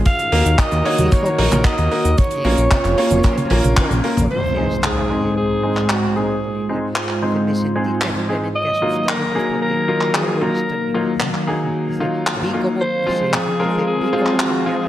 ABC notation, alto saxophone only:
X:1
M:4/4
L:1/8
Q:1/4=113
K:Ebdor
V:1 name="Alto saxophone"
f2 e2 d2 e2 | d6 z2 | c2 A2 A2 G A- | A z6 z |
e2 B2 B2 A B- | B z6 z | c2 A2 A2 G A |]